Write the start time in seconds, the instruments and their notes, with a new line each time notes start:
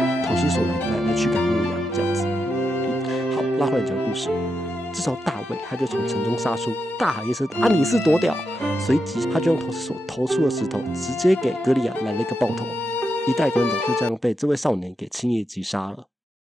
Already playing: cello C3, violin E5
0.00 viola E4, violin G5
0.26 cello F2, viola F4, violin F5 A5
0.55 viola F4, violin C5
0.80 cello D2, viola F4, violin D5 G5
1.07 violin F5
1.35 cello F2, violin A#5
1.64 violin A5
1.92 cello G2, viola F4, violin B4 G5
2.20 violin F5
2.49 cello C3, viola G4, violin C5 F5
3.08 viola G4, violin C5 E5
3.37 violin D5
3.66 violin E5
3.96 violin E4 E5
4.12 violin G4 G5
4.24 cello F2, violin F4 F5, viola A4
5.36 violin G4 G5
5.49 violin A4 A5
5.63 violin G4 G5
5.77 violin A4 A5
5.89 cello A#2, viola G4, violin A#4 A#5
6.99 violin D5 D6
7.52 cello A2, viola F4, violin F5 F6
7.91 violin E5 E6
8.32 violin D5 D6
8.47 violin A#4 A#5
8.60 cello G2, viola D4, violin C5 C6
8.88 violin A#4 A#5
9.15 cello C3, viola F4, violin A#4 A#5
9.72 violin A4 A5
10.28 cello C3, viola G4
10.57 violin E4 E5
10.72 violin G4 G5
10.85 cello F2, violin F4 F5
11.42 viola A4
11.95 violin G4 G5, viola A4
12.09 violin A4 A5
12.49 cello A#2, violin A#4 A#5
13.02 viola G4
13.56 viola G4, violin D5 D6
13.82 violin A4 A5